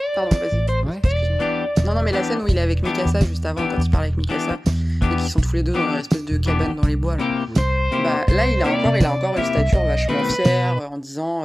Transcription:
0.00 0.68 D5 medium
0.31 kick medium
0.31 snare loud
0.31 closed hi-hat medium
0.31 tambourine loud
0.52 0.84 A1 medium
0.67 0.78 C5 medium
0.67 closed hi-hat medium
0.88 muted fingered electric bass stroke soft
1.04 1.36 E1 loud
1.04 2.09 D5 medium
1.04 kick loud
1.04 closed hi-hat medium
1.39 1.63 E3 medium
1.39 1.63 B3 medium
1.39 1.64 D4 medium
1.39 1.64 G4 loud
1.39 closed hi-hat medium
1.76 2.09 E1 medium
1.76 snare loud
1.76 closed hi-hat medium
1.76 tambourine loud
2.12 2.36 E3 medium
2.12 2.36 B3 medium
2.12 2.37 D4 medium
2.12 2.37 G4 medium
2.12 closed hi-hat medium
2.49 2.81 E1 medium
2.49 kick medium
2.49 closed hi-hat medium
2.84 3.08 E3 medium
2.84 3.08 B3 medium
2.84 3.09 D4 medium
2.84 3.09 G4 medium
2.84 closed hi-hat medium
3.06 3.51 E2 medium
3.21 kick medium
3.21 snare loud
3.21 closed hi-hat medium
3.21 tambourine loud
3.57 3.80 E3 medium
3.57 3.81 B3 medium
3.57 3.81 D4 medium
3.57 3.82 G4 medium
3.57 muted fingered electric bass stroke soft
3.57 closed hi-hat medium
3.78 3.92 E2 medium
3.93 4.25 E1 loud
3.93 kick loud
3.93 closed hi-hat medium
4.29 4.53 E3 medium
4.29 4.53 B3 medium
4.29 4.53 D4 medium
4.29 4.54 G4 medium
4.29 closed hi-hat medium
4.50 muted fingered electric bass stroke soft
4.66 5.30 E2 loud
4.66 snare loud
4.66 closed hi-hat medium
4.66 tambourine loud
5.01 5.25 E3 medium
5.01 5.25 B3 medium
5.01 5.26 D4 medium
5.01 5.26 G4 medium
5.01 kick medium
5.01 closed hi-hat medium
5.38 5.70 B1 medium
5.38 kick medium
5.38 closed hi-hat medium
5.74 5.98 E3 medium
5.74 5.98 B3 medium
5.74 5.98 D4 loud
5.74 5.99 G4 loud
5.74 closed hi-hat medium
6.11 snare loud
6.11 closed hi-hat medium
6.11 tambourine loud
6.31 6.63 E1 medium
6.46 6.70 E3 medium
6.46 6.70 B3 medium
6.46 6.71 D4 medium
6.46 6.71 G4 medium
6.46 closed hi-hat medium
6.67 muted fingered electric bass stroke soft
6.83 7.15 C2 medium
6.83 kick loud
6.83 closed hi-hat medium
7.19 7.42 C3 medium
7.19 7.43 A#3 medium
7.19 7.43 E4 medium
7.19 7.43 G4 loud
7.19 closed hi-hat medium
7.55 7.88 C2 medium
7.55 8.25 C5 medium
7.55 snare loud
7.55 closed hi-hat medium
7.55 tambourine loud
7.91 8.15 C3 medium
7.91 8.15 A#3 medium
7.91 8.16 E4 medium
7.91 8.16 G4 medium
7.91 closed hi-hat medium
8.28 8.60 C2 medium
8.28 8.65 C5 medium
8.28 kick medium
8.28 closed hi-hat medium
8.64 8.87 C3 medium
8.64 8.88 A#3 medium
8.64 8.88 E4 medium
8.64 8.88 G4 medium
8.64 9.37 D5 loud
8.64 closed hi-hat medium
8.85 9.31 C3 medium
9.00 kick medium
9.00 snare loud
9.00 closed hi-hat medium
9.00 tambourine loud
9.36 9.59 C3 medium
9.36 9.60 A#3 medium
9.36 9.60 E4 medium
9.36 9.61 G4 medium
9.36 9.74 E5 loud
9.36 muted fingered electric bass stroke soft
9.36 closed hi-hat medium
9.57 9.71 C2 medium
9.73 10.05 B1 loud
9.73 10.07 D#5 loud
9.73 kick loud
9.73 closed hi-hat medium
10.08 10.32 B2 medium
10.08 10.32 D#3 medium
10.08 10.33 A3 medium
10.08 10.33 C4 medium
10.08 10.80 B4 loud
10.08 closed hi-hat medium
10.30 muted fingered electric bass stroke soft
10.45 10.80 B2 medium
10.45 snare loud
10.45 closed hi-hat medium
10.45 tambourine loud

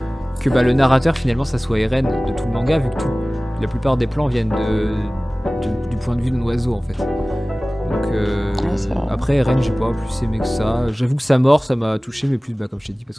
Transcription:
0.00 0.14 A1 loud
0.00 0.52 C3 medium
0.00 0.50 G3 medium
0.00 0.52 A3 medium
0.00 0.51 B3 medium
0.00 0.52 E4 loud
0.19 0.45 F1 medium
0.49 2.19 E1 loud
0.49 1.63 E3 medium
0.49 1.63 G3 medium
0.49 1.64 B3 medium
0.49 1.64 D4 medium
0.49 1.65 F#4 loud
2.03 2.89 E3 medium
2.03 2.89 G3 medium
2.03 2.90 B3 medium
2.03 2.90 D4 medium
2.03 2.13 F#4 medium
2.13 2.40 G4 loud
2.24 2.34 E1 medium
2.35 2.62 G1 loud
2.35 2.53 C#5 medium
2.35 2.53 F#5 medium
2.54 2.66 B4 medium
2.54 2.66 E5 medium
2.67 2.93 G1 medium
2.67 2.85 G4 medium
2.67 2.84 C#5 medium
2.84 3.14 F#4 medium
2.84 3.14 B4 medium
2.95 4.67 A1 loud
2.95 4.10 C3 medium
2.95 4.10 G3 medium
2.95 4.11 A3 medium
2.95 4.11 B3 medium
2.95 4.11 E4 loud
4.50 5.36 C3 medium
4.50 5.37 G3 medium
4.50 5.37 A3 medium
4.50 5.37 B3 medium
4.50 5.38 E4 loud
4.71 4.81 G1 loud
4.83 5.09 A1 loud
5.14 5.40 F1 medium
5.44 7.14 E1 loud
5.44 6.58 E3 medium
5.44 6.58 G3 medium
5.44 6.59 B3 medium
5.44 6.59 D4 medium
5.44 6.59 F#4 loud
6.98 7.84 E3 medium
6.98 7.84 G3 medium
6.98 7.85 B3 medium
6.98 7.85 D4 medium
6.98 7.08 F#4 medium
7.08 7.35 G4 loud
7.18 7.29 E1 medium
7.30 7.57 G1 loud
7.30 7.48 C#5 medium
7.30 7.48 F#5 medium
7.49 7.61 B4 medium
7.49 7.61 E5 medium
7.61 7.88 G1 medium
7.61 7.79 G4 medium
7.61 7.79 C#5 medium
7.79 8.09 F#4 medium
7.79 8.09 B4 medium
7.90 9.62 A1 loud
7.90 9.05 C3 medium
7.90 9.05 G3 medium
7.90 9.05 A3 medium
7.90 9.06 B3 medium
7.90 9.06 E4 loud
9.45 10.31 C3 medium
9.45 10.31 G3 medium
9.45 10.32 A3 medium
9.45 10.32 B3 medium
9.45 10.33 E4 loud
9.66 9.76 G1 medium
9.78 10.04 A1 loud
10.09 10.35 F1 medium
10.39 10.93 E1 loud
10.39 10.93 E3 medium
10.39 10.93 G3 medium
10.39 10.93 B3 medium
10.39 10.93 D4 medium
10.39 10.93 F#4 loud

